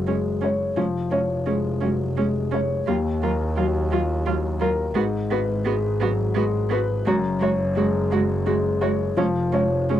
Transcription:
0.00 0.79 F#1 medium
0.00 0.72 F#2 soft
0.00 0.79 F#3 soft
0.00 0.08 G#3 soft
0.00 0.44 C#5 soft
0.07 0.15 G#3 soft
0.07 0.63 G#3 soft
0.07 0.15 C#4 soft
0.41 0.50 G#3 soft
0.41 0.49 C#4 soft
0.41 0.78 C#5 soft
0.76 2.89 F1 medium
0.76 2.83 F3 soft
0.76 0.84 G#3 soft
0.76 0.85 C#4 soft
1.10 1.18 G#3 soft
1.10 1.19 C#4 soft
1.10 1.68 C#5 soft
1.46 1.55 G#3 soft
1.46 2.03 G#3 soft
1.46 1.54 C#4 soft
1.81 2.17 F#3 soft
1.81 1.89 G#3 medium
1.81 1.89 C#4 soft
2.17 2.25 G#3 soft
2.17 2.74 G#3 soft
2.17 2.25 C#4 soft
2.51 2.60 G#3 soft
2.51 2.59 C#4 medium
2.51 2.88 C#5 soft
2.87 4.96 D#2 medium
2.87 4.92 D#2 medium
2.87 2.95 F#3 medium
2.87 2.95 F4 medium
3.22 3.30 F#3 medium
3.22 3.31 F4 soft
3.22 3.78 A#4 soft
3.56 3.64 F#3 medium
3.56 4.13 F#3 medium
3.56 3.65 F4 soft
3.91 3.99 F#3 medium
3.91 4.00 F4 soft
3.91 4.27 F4 soft
4.26 4.34 F#3 medium
4.26 4.82 F#3 soft
4.26 4.34 F4 medium
4.60 4.68 F#3 medium
4.60 4.69 F4 medium
4.60 4.96 A#4 medium
4.95 7.07 G#1 medium
4.95 7.02 G#2 medium
4.95 5.03 B3 medium
4.95 5.03 F#4 medium
5.30 5.38 B3 medium
5.30 5.39 F#4 medium
5.30 5.87 B4 medium
5.65 6.22 G#3 medium
5.65 5.73 B3 medium
5.65 5.74 F#4 medium
6.00 6.37 F#3 medium
6.00 6.08 B3 medium
6.00 6.09 F#4 medium
6.35 6.92 G#3 medium
6.35 6.43 B3 medium
6.35 6.45 F#4 medium
6.69 6.77 B3 medium
6.69 6.79 F#4 medium
6.69 7.06 B4 medium
7.05 9.20 F#1 medium
7.05 9.14 F#2 medium
7.05 7.13 G#3 medium
7.05 7.15 F#4 medium
7.40 7.48 G#3 medium
7.40 7.49 F#4 medium
7.40 7.98 C#5 medium
7.75 7.83 G#3 medium
7.75 8.32 G#3 medium
7.75 7.85 F#4 medium
8.11 8.47 F#3 medium
8.11 8.19 G#3 medium
8.11 8.20 F#4 medium
8.46 9.03 G#3 medium
8.46 8.55 G#3 medium
8.46 8.54 F#4 medium
8.81 8.90 G#3 medium
8.81 8.89 F#4 medium
8.81 9.17 C#5 medium
9.17 10.00 F1 medium
9.17 10.00 F3 medium
9.17 9.25 G#3 medium
9.17 9.25 C#4 medium
9.52 9.60 G#3 medium
9.52 9.60 C#4 medium
9.52 10.00 C#5 medium
9.89 9.98 G#3 medium
9.89 10.00 G#3 medium
9.89 9.97 C#4 medium

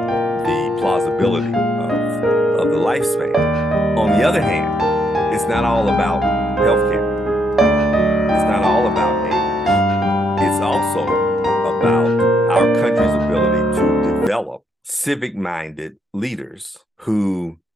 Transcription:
0.00 1.17 A#2 soft
0.00 1.24 A#3 soft
0.00 0.34 F4 soft
0.00 1.23 D5 medium
0.00 1.23 D#5 medium
0.00 0.11 F5 medium
0.08 0.71 A#4 soft
0.08 0.47 G5 medium
0.45 1.06 F4 soft
0.45 0.83 A5 medium
0.82 1.21 A#4 soft
0.82 1.55 G5 medium
1.21 3.33 A#2 soft
1.54 2.13 G#3 soft
1.54 1.91 F5 medium
1.89 2.49 D4 soft
1.89 2.26 D#5 medium
2.23 2.85 G#4 soft
2.23 3.34 A#4 medium
2.63 3.22 D4 soft
3.00 3.37 G#4 soft
3.34 5.49 D#2 soft
3.34 3.72 D5 medium
3.71 4.31 G3 soft
3.71 4.08 D#5 medium
4.07 4.67 D#4 soft
4.07 4.44 F5 medium
4.42 5.02 G4 soft
4.42 4.79 G5 medium
4.80 5.39 A#4 soft
4.80 5.16 A5 medium
5.15 5.54 G4 soft
5.15 5.88 G#5 medium
5.54 7.57 C2 soft
5.88 6.45 G#3 soft
5.88 6.23 G5 medium
6.22 6.78 D#4 soft
6.22 6.57 F5 medium
6.57 7.13 G#4 soft
6.57 7.60 C5 medium
6.93 7.47 D#4 soft
7.26 7.61 G#4 soft
7.58 9.67 D2 medium
7.58 7.94 D5 medium
7.93 8.52 F#3 soft
7.93 8.29 D#5 medium
8.29 8.87 D#4 soft
8.29 8.65 G5 medium
8.63 9.22 F#4 soft
8.63 8.99 A5 medium
8.96 9.56 C5 soft
8.96 9.33 A#5 medium
9.31 9.70 F#4 soft
9.31 9.69 A5 medium
9.66 11.79 G2 soft
9.66 10.04 F5 medium
10.02 10.62 G3 soft
10.02 10.39 G5 medium
10.38 10.97 D4 soft
10.38 10.74 A5 medium
10.72 11.32 G4 soft
10.72 11.10 A#5 medium
11.07 11.68 A#4 soft
11.07 11.45 C6 medium
11.44 11.84 G4 soft
11.44 11.82 A#5 medium
11.81 12.95 A#2 soft
11.81 12.19 A#4 medium
12.19 12.59 A#3 soft
12.19 12.58 C5 medium
12.56 12.95 A#3 soft
12.56 12.95 D4 soft
12.56 12.97 D5 medium
12.97 14.20 D2 soft
12.97 13.38 D#5 medium
13.36 14.05 F#3 soft
13.36 13.79 C5 medium
13.77 14.19 C4 soft
13.77 14.19 D4 soft
13.77 14.22 A4 medium
14.22 14.27 A#4 medium

